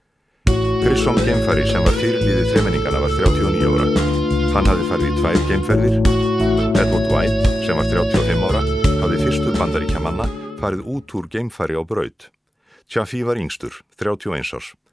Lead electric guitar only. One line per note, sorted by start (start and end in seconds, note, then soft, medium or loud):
0.48 1.01 F#4 medium
1.00 1.16 A4 medium
1.18 1.69 C#5 medium
1.70 1.87 C#5 medium
1.87 2.57 B4 medium
2.57 3.26 A4 medium
3.27 3.98 A4 medium
3.97 5.67 F4 medium
6.06 6.59 F#4 medium
6.58 6.63 A4 medium
6.76 7.45 C#5 loud
7.46 8.17 C#5 loud
8.16 8.47 B4 medium
8.50 10.22 A4 medium
10.22 11.25 G#4 medium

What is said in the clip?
Grissom geimfæri sem var fyrirlíðið þremenningana var 39 ára. Hann hafði farið í tvær geimferðir. Edward White sem var 35 ára hafði fyrstur bandaríkja manna farið út úr geimfæri á braud. Chaffee var yngstur, 31 árs